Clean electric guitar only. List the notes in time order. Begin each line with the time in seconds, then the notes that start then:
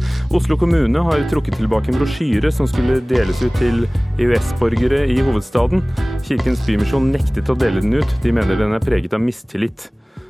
1.11 C#4 E4 G4
1.93 C#4 E4 G4
2.14 muted clean electric guitar stroke
2.74 B3 D4 F#4
3.55 B3 D4 F#4
4.36 B3 D4 G4
5.17 B3 D4 G4
5.97 B3 E4 G4
6.60 muted clean electric guitar stroke
6.79 B3 E4 G4
7.60 C#4 E4 G4
8.42 C#4 E4 G4
8.64 muted clean electric guitar stroke